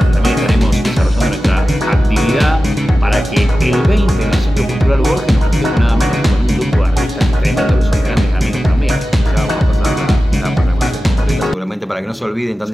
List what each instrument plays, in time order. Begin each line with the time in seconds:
Already playing: clav D#3 G#3 B3 C#4 F#4, string machine C#4 G#4 D#5
0.01 slap bass B1, kick, tambourine
0.13 muted slap bass stroke, closed hi-hat, tambourine, high conga, low conga
0.24 slap bass B2, clav D#3 G#3 B3 C#4 F#4, snare, open hi-hat
0.37 slap bass B2, closed hi-hat, tambourine
0.48 slap bass B1, clav D#3 G#3 B3 C#4 F#4, kick, snare, tambourine
0.61 snare, closed hi-hat, tambourine
0.72 slap bass B2, open hi-hat, high conga
0.85 slap bass B2, snare, closed hi-hat, tambourine
0.96 slap bass C#2, clav E3 G#3 B3 D#4 F#4, string machine D#4 B4 D#5 F#5, kick, crash, tambourine
1.09 tambourine
1.20 slap bass C#3, clav E3 G#3 B3 D#4 F#4, open hi-hat
1.32 muted slap bass stroke, closed hi-hat, tambourine
1.44 slap bass C#2, kick, snare
1.57 clav E3 G#3 B3 D#4 A#4, closed hi-hat, tambourine
1.68 slap bass C#3, open hi-hat, low conga
1.81 clav E3 G#3 B3 D#4 F#4, closed hi-hat, tambourine
1.92 slap bass C#2, kick, tambourine
2.05 muted slap bass stroke, closed hi-hat, tambourine, high conga
2.16 slap bass C#3, clav E3 G#3 B3 D#4 F#4, open hi-hat
2.29 slap bass C#3, closed hi-hat, tambourine
2.40 slap bass C#2, clav G#3 B3 D#4 F#4, kick, snare, tambourine
2.53 tambourine
2.64 slap bass C#3, open hi-hat, high conga
2.77 slap bass C#3, closed hi-hat, tambourine
2.88 slap bass B1, clav D#3 G#3 B3 C#4 F#4, string machine C#4 G#4, kick, tambourine
3.00 muted slap bass stroke, tambourine
3.12 slap bass B2, clav D#3 G#3 B3 C#4 F#4, open hi-hat
3.25 muted slap bass stroke, closed hi-hat, tambourine
3.36 slap bass B1, kick, snare
3.48 clav D#3 G#3 B3 C#4 B4, closed hi-hat, tambourine
3.60 slap bass B2, open hi-hat, low conga
3.73 clav D#3 G#3 B3 C#4 F#4, closed hi-hat, tambourine
3.85 slap bass B1, kick, tambourine
3.97 muted slap bass stroke, closed hi-hat, tambourine, high conga
4.08 slap bass B2, clav D#3 G#3 B3 C#4 F#4, kick, open hi-hat
4.21 slap bass B2, closed hi-hat, tambourine
4.32 slap bass B1, clav D#3 G#3 B3 C#4 F#4, kick, snare
4.45 tambourine
4.56 slap bass B2, open hi-hat, high conga
4.69 slap bass B2, closed hi-hat, tambourine
4.80 slap bass C#2, clav E3 G#3 B3 D#4 F#4, string machine D#4 B4 F#5, kick, tambourine
4.93 tambourine
5.04 slap bass C#3, clav E3 G#3 B3 D#4 F#4, open hi-hat
5.16 muted slap bass stroke, closed hi-hat, tambourine
5.29 slap bass C#2, kick, snare, tambourine
5.41 clav E3 G#3 B3 D#4 A#4, closed hi-hat, tambourine
5.52 slap bass C#3, open hi-hat, low conga
5.64 clav E3 G#3 B3 D#4 F#4, closed hi-hat, tambourine
5.76 slap bass C#2, kick, tambourine
5.89 muted slap bass stroke, closed hi-hat, tambourine, high conga
6.00 slap bass C#3, clav E3 G#3 B3 D#4 F#4, open hi-hat
6.13 slap bass C#3, closed hi-hat, tambourine
6.24 slap bass C#2, clav E3 G#3 B3 D#4 F#4, kick, snare
6.38 tambourine
6.49 slap bass C#3, open hi-hat, high conga
6.61 slap bass C#3, closed hi-hat, tambourine
6.72 slap bass B1, clav D#3 G#3 B3 C#4 F#4, string machine C#4 G#4, kick, tambourine
6.85 muted slap bass stroke, closed hi-hat, tambourine
6.96 slap bass B2, clav D#3 G#3 B3 C#4 F#4, open hi-hat
7.09 muted slap bass stroke, closed hi-hat, tambourine
7.21 slap bass B1, kick, snare
7.33 clav D#3 G#3 B3 C#4 B4, closed hi-hat, tambourine
7.45 slap bass B2, open hi-hat, low conga
7.57 clav D#3 G#3 B3 C#4 F#4, closed hi-hat, tambourine, high conga
7.69 slap bass B1, kick, tambourine
7.81 muted slap bass stroke, closed hi-hat, tambourine, high conga
7.92 slap bass B2, clav D#3 G#3 B3 C#4 F#4, kick, open hi-hat
8.05 slap bass B2, closed hi-hat, tambourine
8.16 slap bass B1, clav D#3 G#3 B3 C#4 F#4, kick, snare, tambourine
8.30 tambourine
8.41 slap bass B2, open hi-hat, high conga
8.53 slap bass B2, closed hi-hat, tambourine
8.64 slap bass C#2, clav E3 G#3 B3 D#4 F#4, string machine D#4 B4 D#5 F#5, kick, tambourine
8.77 tambourine
8.89 slap bass C#3, clav E3 G#3 B3 D#4 F#4, open hi-hat
9.01 muted slap bass stroke, closed hi-hat, tambourine
9.13 slap bass C#2, kick, snare
9.25 clav E3 G#3 B3 D#4 A#4, closed hi-hat, tambourine
9.37 slap bass C#3, open hi-hat, low conga
9.49 clav E3 G#3 B3 D#4 F#4, closed hi-hat, tambourine
9.61 slap bass C#2, kick, tambourine
9.73 muted slap bass stroke, closed hi-hat, tambourine, high conga
9.84 slap bass C#3, clav E3 G#3 B3 D#4 F#4, open hi-hat
9.97 slap bass C#3, closed hi-hat, tambourine
10.08 slap bass C#2, clav E3 G#3 B3 D#4 F#4, kick, snare
10.21 tambourine
10.32 slap bass C#3, open hi-hat, high conga
10.45 slap bass C#3, closed hi-hat, tambourine
10.56 slap bass B1, clav D#3 G#3 B3 C#4 F#4, string machine C#4 G#4 D#5, kick, tambourine
10.70 tambourine
10.81 slap bass B2, clav D#3 G#3 B3 C#4 F#4, open hi-hat
10.93 muted slap bass stroke, closed hi-hat, tambourine
11.05 slap bass B1, kick, snare
11.17 clav D#3 G#3 B3 C#4 B4, closed hi-hat, tambourine
11.29 slap bass B2, open hi-hat, low conga
11.41 clav D#3 G#3 B3 C#4 F#4, closed hi-hat, tambourine